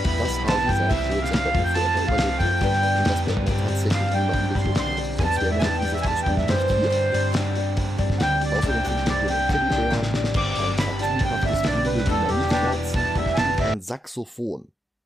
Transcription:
<<
  \new Staff \with { instrumentName = "Accordion" } { \time 4/4 \key g \mixolydian \tempo 4 = 140 b''4 a''8 g''8 e''8. f''16 f''8. g''16 | a''8. f''8. g''2 r8 | r4 f''8 g''4 <b'' c'''>8 c'''8 r8 | \tuplet 3/2 { <aes'' a''>8 g''8 e''8 <aes'' a''>8 g''8 e''8 <aes'' a''>8 g''8 e''8 } c''4~ |
c''4 r2 <fis'' g''>8 d''8 | g''8 <fis'' g''>8 d''8 g''8 <fis'' g''>4 r4 | d'''4 b''8 a''8 g''8 e''8 d''8 b'8 | a'8 g'8 <d' g'>8 r8 a''8 e''8 <aes'' a''>8 e''8 | }
  \new Staff \with { instrumentName = "Steel-string acoustic guitar" } { \time 4/4 \key g \mixolydian <e g b e' g'>8 <b e' g'>8 <g b e' g'>8 <b e' g'>8 <c g c' e' g'>8 <c' e' g'>8 <g c' e' g'>8 <c' f' a'>8 | <f c' f' a'>8 <c' f' a'>8 <f c' f' a'>8 <c' f' a'>8 <g, d g b d' b'>8 <g b d' b'>8 <g b d' b'>8 <g b d' b'>8 | <g, d g c' d' g'>8 <g c' d' g'>8 <g, d g c' d' g'>8 <g c' d' g'>8 <g c' d' g'>8 <g c' d' g'>8 <g, d g c' d' g'>8 <g c' d' g'>8 | <e g b d' g'>8 <b d' g'>8 <e g b d' g'>8 <b d' g'>8 <g b d' g'>8 <b d' g'>8 <e g b d' g'>8 <g c' d' g'>8 |
<g, d g c' d' g'>8 <g c' d' g'>8 <g, d g c' d' g'>8 <g c' d' g'>8 <g c' d' g'>8 <g c' d' g'>8 <g, d g c' d' g'>8 <g c' d' g'>8 | <c g c' d' g'>8 <c' d' g'>8 <c g c' d' g'>8 <c' d' g'>8 <g c' d' g'>8 <c' d' g'>8 <c g c' d' g'>8 <c' d' g'>8 | <g, d g c' d' g'>8 <g c' d' g'>8 <g, d g c' d' g'>8 <g c' d' g'>8 <g c' d' g'>8 <g c' d' g'>8 <g, d g c' d' g'>8 <g c' d' g'>8 | <e g b d' g'>8 <b d' g'>8 <e g b d' g'>8 <b d' g'>8 <g b d' g'>8 <b d' g'>8 <e g b d' g'>8 <g c' d' g'>8 | }
  \new Staff \with { instrumentName = "Overdriven electric guitar" } { \time 4/4 \key g \mixolydian <e, b, e g b e'>8 <e g b e'>8 <e g b e'>4 <c e g c' e'>8 <g c' e'>8 <e g c' e'>8 <f, c f a c' f'>8 | <f, c f a c' f'>8 <f a c' f'>8 <f a c' f'>4 <g, d g b d' g'>8 <g b d' g'>8 <g b d' g'>8 <g b d' g'>8 | <g, d g c' d' g'>4. <g, d g c' d' g'>2~ <g, d g c' d' g'>8 | <e, b, e g e' g'>4. <e, b, e g e' g'>2 <g, d g c' d' g'>8~ |
<g, d g c' d' g'>4 <g, d g c' d' g'>2~ <g, d g c' d' g'>8 r8 | <c g c' d' g'>4. <c g c' d' g'>2~ <c g c' d' g'>8 | <g, d g c' d' g'>4. <g, d g c' d' g'>2~ <g, d g c' d' g'>8 | <e, b, e g e' g'>4. <e, b, e g e' g'>2 <g, d g c' d' g'>8 | }
  \new Staff \with { instrumentName = "Fingered electric bass" } { \clef bass \time 4/4 \key g \mixolydian e,8 b,,4 g,8 c,4. f,8~ | f,8. c,8. fis,8 g,4 f,8 g,8 | g,8 g,2 g,8 b,,4 | e,8 e,2 e,8 fis,8 g,8~ |
g,8 g,2 g,8 d,4 | c,8 c,2 c,8 a,,4 | g,,8 g,,2 g,,8 b,,4 | e,,8 e,,2 e,,8 fis,,8 g,,8 | }
  \new DrumStaff \with { instrumentName = "Drums" } \drummode { \time 4/4 <hho bd>8 hho8 <hho sn>16 sn16 <hho bd>8 <hho bd>16 sn16 hho16 sn16 <hho sn>8 <hho bd>8 | hho8 hho16 bd16 <hho sn>16 sn16 <hho bd>8 <hho bd>16 sn16 hho16 sn16 <hho sn>8 sn16 tomfh16 | <hho bd>8 hho8 <hho sn>8 hho8 <hho bd>8 <hho bd>16 bd16 <hho sn>8 hho8 | <hho bd>8 hho8 <hho sn>8 hho8 <hho bd>8 <hho bd>16 <bd sn>16 <hho sn>8 <hho bd>16 sn16 |
hho8 hho8 <hho sn>8 hho8 <hho bd>8 <hho bd>16 <bd sn>16 <hho sn>8 hho16 sn16 | <hho bd>8 hho16 sn16 <hho sn>8 hho8 <bd sn>8 sn8 sn16 sn16 sn16 sn16 | <cymc bd>8 hho8 <hho sn>8 hho8 <hho bd>8 <hho bd>16 <bd sn>16 <hho sn>8 hho16 sn16 | <hho bd>8 hho16 sn16 <hho sn>8 hho8 <hho bd>8 <hho bd>16 <bd sn>16 <hho sn>8 <cymc bd>8 | }
>>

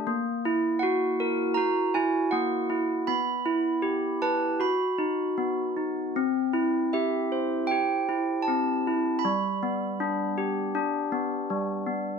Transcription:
\new Staff \with { instrumentName = "Handbells" } { \time 4/4 \key c \lydian \tempo 4 = 79 << { r4 fis''4 ais''8 gis''8 fis''4 | b''4. a''8 b''4. r8 | r4 e''4 g''4 a''4 | b''4. r2 r8 | } \\ { ais8 e'8 fis'8 ais'8 fis'8 e'8 ais8 e'8 | b8 e'8 g'8 b'8 fis'8 dis'8 b8 dis'8 | c'8 e'8 g'8 c''8 g'8 e'8 c'8 e'8 | g8 b8 d'8 g'8 d'8 b8 g8 b8 | } >> }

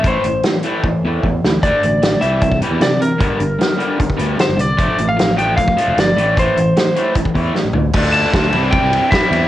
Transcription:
<<
  \new Staff \with { instrumentName = "Lead electric guitar" } { \time 4/4 \key d \minor \tempo 4 = 152 c''4 r2. | d''4. e''4 r8 d''8 bes'8~ | bes'2. c''8 d''8~ | d''8. f''8. g''8 f''4 d''4 |
c''2 r2 | r8 a''4. g''4 e''4 | }
  \new Staff \with { instrumentName = "Overdriven electric guitar" } { \clef bass \time 4/4 \key d \minor <a, e a>8 <a, e>8 <a, e>8 <a, e a>8 <a, e>8 <a, e a>8 <a, e>8 <a, e>8 | <d a d'>8 <d a>8 <d a>8 <c e g>8 <c e>8 <c e g>8 <c e>8 <c e>8 | <g, d g>8 <g, d>8 <g, d>8 <g, d g>8 <g, d>8 <g, d g>8 <g, d>8 <g, d>8 | <f a d'>8 <f a>8 <f a>8 <f a d'>8 <f a>8 <f a d'>8 <f a>8 <a, e a>8 |
<a, e a>8 <a, e>8 <a, e>8 <a, e a>8 <a, e>8 <a, e a>8 <a, e>8 <a, e>8 | <d a d' f'>4 <d a d' f'>8 <c e g c' e'>4. <c e g c' e'>8 <g c' e'>8 | }
  \new Staff \with { instrumentName = "Fingered electric bass" } { \clef bass \time 4/4 \key d \minor a,,8 a,,8 r4. e,8 e,8 d,8 | d,16 r16 a,,4 c,4~ c,16 e,16 c4 | g,,16 r16 g,,8 r4. d,8 r16 g,,16 c,8 | f,,16 r16 a,,2 r16 f,,16 g,,8 a,,8~ |
a,,8 a,,8 r4. e,8 r16 a,,16 d,8 | d,4 d,8 c,8. c,8 r8. e,8 | }
  \new DrumStaff \with { instrumentName = "Drums" } \drummode { \time 4/4 <hh bd>8 hh8 <hh sn>8 hh8 bd4 bd8 sn8 | <hh bd>8 hh8 <hh sn>8 hh8 <hh bd>16 bd16 hh8 <hh sn>8 hh8 | <hh bd>8 hh8 <hh sn>8 hh8 <hh bd>16 bd16 hh8 <hh sn>8 hh8 | <hh bd>8 hh8 <hh sn>8 hh8 <hh bd>16 bd16 hh8 <hh sn>8 hh8 |
<hh bd>8 hh8 <hh sn>8 hh8 <hh bd>16 bd16 <hh bd>8 sn8 tomfh8 | <cymc bd>8 cymr8 <bd cymr sn>8 cymr8 <bd cymr>8 cymr8 <bd cymr sn>8 cymr8 | }
>>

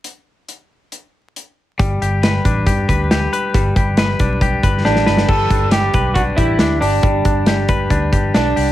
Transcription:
<<
  \new Staff \with { instrumentName = "Clean electric guitar" } { \time 4/4 \key g \major \tempo 4 = 137 r1 | g8 g'8 b'8 d'8 g'8 b'8 g'8 b'8 | g8 g'8 b'8 d'8 g'8 b'8 g'8 b'8 | g8 d'8 g'8 b'8 d'8 g'8 d'8 g'8 |
g8 d'8 g'8 b'8 d'8 g'8 d'8 g'8 | }
  \new Staff \with { instrumentName = "Clean electric guitar" } { \time 4/4 \key g \major r1 | r1 | r2. d'4 | a'4 g'4 fis'8 e'4 d'8~ |
d'2. d'4 | }
  \new Staff \with { instrumentName = "Fingered electric bass" } { \clef bass \time 4/4 \key g \major r1 | g,,8 g,,4 a,,8 g,8 d,4 r8 | g,,8 g,,4 b,,4 g,,8 a,,8 g,,8 | g,,8 g,,4 b,,4 a,,8 d,8 g,,8 |
g,,8 g,,4. d,8 g,,8 b,,8 c,8 | }
  \new DrumStaff \with { instrumentName = "Drums" } \drummode { \time 4/4 hh4 hh4 hh4 hh4 | <hh bd>8 hh8 <hh sn>8 <hh bd>8 <hh bd>8 <hh bd>8 <hh sn>8 hh8 | <hh bd>8 <hh bd>8 <hh sn>8 <hh bd>8 <hh bd>8 <hh bd>8 sn16 sn16 sn16 sn16 | <cymc bd>8 <hh bd>8 <hh sn>8 <hh bd>8 <hh bd>8 <hh bd>8 <hh sn>8 hho8 |
<hh bd>8 <hh bd>8 <hh sn>8 <hh bd>8 <hh bd>8 <hh bd>8 <hh sn>8 hho8 | }
>>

